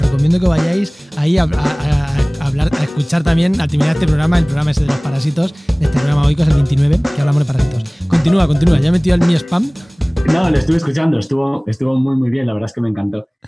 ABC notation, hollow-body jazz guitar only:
X:1
M:4/4
L:1/16
Q:"Swing 16ths" 1/4=111
K:Ador
V:1 name="Hollow-body jazz guitar"
[CGB] z3 [CGB] [CGB] z4 z [CGB] [CGB] z3 | [CGB] z3 [CGc] [CGB] z2 [CGB] z4 [CGB] z [CGB] | [CGB] z3 [CGB] [CGB] z4 z [CGB] [CGB] z3 | [Fce] z3 [Fcf] [Fce] z2 [Fce] z4 [Fce] z [Fce] |
[CGB] z3 [CGB] [CGB] z4 z [CGB] [CGB] z3 |]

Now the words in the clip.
recomiendo que vayáis ahí a, hablar, a escuchar también, al terminar este programa, el programa ese de los parásitos, de este programa hoy, que es el 29, que hablamos de parásitos. Continúa, continúa, ya he metido el mi spam. No, lo estuve escuchando, estuvo, estuvo muy, muy bien, la verdad es que me encantó.